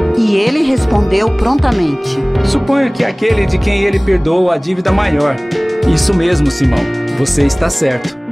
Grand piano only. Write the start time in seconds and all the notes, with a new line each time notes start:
Already playing: F#3 A#3 D#4 F#4 A#4
0.79 F#3 A#3 D#4 F#4 A#4
2.35 G#3 A#3 C#4 F#4 A#4
3.30 G#3 A#3 C#4 F#4 A#4
4.88 F#3 A#3 D#4 F#4 A#4
5.84 F#3 A#3 D#4 F#4 A#4
7.40 G#3 A#3 C#4 F#4 A#4